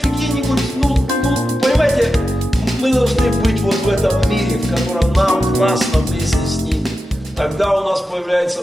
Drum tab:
HH |xxxx-xxxxxxx-xxx|xxxx-xxxxxxx-xxx|xxxx-xxxxxxx-xxx|xxxx-xxxxxxx-xxx|
SD |---oo-------o--o|---oo--o----o---|-o-oo--o----o--o|---oo--o----o--o|
BD |o-----oo-----o--|o--o----o-o-----|o-----oo-----o--|o--o--o-o-o-----|